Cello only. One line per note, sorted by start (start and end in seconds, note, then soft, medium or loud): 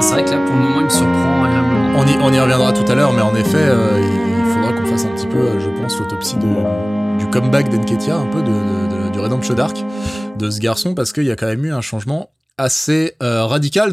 0.00 0.16 D#4 medium
0.15 0.92 C#4 medium
0.93 2.54 C4 medium
2.59 3.03 G#3 medium
3.02 3.25 G3 medium
3.23 3.47 G#3 soft
3.45 5.84 A#3 medium
6.35 10.20 G#3 soft